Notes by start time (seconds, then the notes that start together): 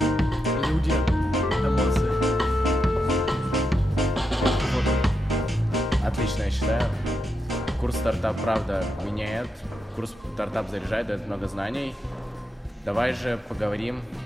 Already playing: G1 D#4
0.00 A#3 D#4 G4 A#4 C5, closed hi-hat
0.19 A#1, muted clean electric guitar stroke, kick
0.32 cross-stick
0.45 A#3 D#4 G4 A#4 C5, closed hi-hat
0.63 C2, cross-stick
0.89 A#3 D#4 G4 A#4 C5, closed hi-hat
1.08 F1 D#4, kick
1.32 C4 D#4 F4 A4 C5, closed hi-hat
1.43 G4
1.51 C2 A4, muted clean electric guitar stroke, cross-stick
1.77 C4 D#4 F4 A4 C5, closed hi-hat
1.96 A1 A4, kick
2.20 C4 D#4 F4 A4 C5, closed hi-hat
2.40 C2, cross-stick
2.64 C4 D#4 F4 A4 C5, closed hi-hat
2.84 F1, kick
3.08 C4 D#4 F4 A4 C5, closed hi-hat
3.27 C2, muted clean electric guitar stroke, cross-stick
3.52 C4 D#4 F4 A4 C5, closed hi-hat
3.71 G1, muted clean electric guitar stroke, kick
3.96 C4 D#4 F4 A4 C5, closed hi-hat
4.16 A1, snare
4.31 snare
4.40 G1 C4 D#4 F4 A4 C5
4.45 snare
4.60 C2, crash
4.85 A#3 D#4 G4 A#4 C5, closed hi-hat
5.04 G1, muted clean electric guitar stroke, kick, cross-stick, closed hi-hat
5.29 A#3 D#4 G4 A#4 C5, closed hi-hat
5.48 A1, closed hi-hat
5.73 A#1 A#3 D#4 G4 A#4 C5, closed hi-hat
5.92 C2, kick, cross-stick, closed hi-hat
6.17 G1 A#3 D#4 G4 A#4 C5, closed hi-hat
6.36 C2, closed hi-hat
6.61 A#3 D#4 G4 A#4 C5, closed hi-hat
6.79 G1, muted clean electric guitar stroke, kick, cross-stick, closed hi-hat
7.04 A#3 D#4 G4 A#4 C5, closed hi-hat
7.24 A#1, muted clean electric guitar stroke, closed hi-hat
7.49 A#3 D#4 G4 A#4 C5, closed hi-hat
7.67 C2, kick, cross-stick, closed hi-hat
7.92 A#3 D#4 G4 A#4 C5, closed hi-hat
8.11 F1, closed hi-hat
8.36 A3 D#4 F4 A4 C5, closed hi-hat
8.55 C2, muted clean electric guitar stroke, kick, cross-stick, closed hi-hat
8.80 A3 D#4 F4 A4 C5, closed hi-hat
8.99 A1, closed hi-hat
9.24 A3 D#4 F4 A4 C5, closed hi-hat
9.44 F1, kick, cross-stick, closed hi-hat
9.68 C2 A3 D#4 F4 A4 C5, closed hi-hat
9.88 F1, snare
10.13 A3 D#4 F4 A4 C5
10.18 snare
10.31 C2, muted clean electric guitar stroke, kick, snare
10.47 snare
10.57 A3 D#4 F4 A4 C5
10.75 A1, muted clean electric guitar stroke, snare
10.91 snare
11.02 A3 D#4 F4 A4 C5
11.06 snare
11.21 F1, kick
11.35 snare
11.46 C2 A3 D#4 F4 A4 C5
11.50 snare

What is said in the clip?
люди, эмоции. Вот. Отлично, я считаю. Курс стартап, правда, меняет. Курс стартап заряжает, дает много знаний. Давай же поговорим